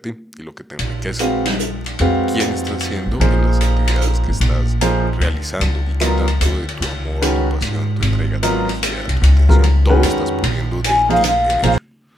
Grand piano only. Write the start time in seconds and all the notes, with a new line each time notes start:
1.20 G#3 C4 F#4 B4 F5
2.00 G#3 C4 F#4 B4 F5
3.20 F3 A#3 D#4 G#4 C5
4.81 F3 A#3 D#4 G#4 C5
6.00 F#3 B3 F4 A#4 D#5
7.21 D#3 G#3 C#4 F#4 B4
8.43 F#3 B3 F4 A#4 D#5
9.49 C#3 F#3 B3 F4 A#4
9.89 D#3 G#3 C#4 F#4 B4
11.09 F3 A#3 D#4 G#4 C5
11.63 F3 A#3 D#4 G#4 C5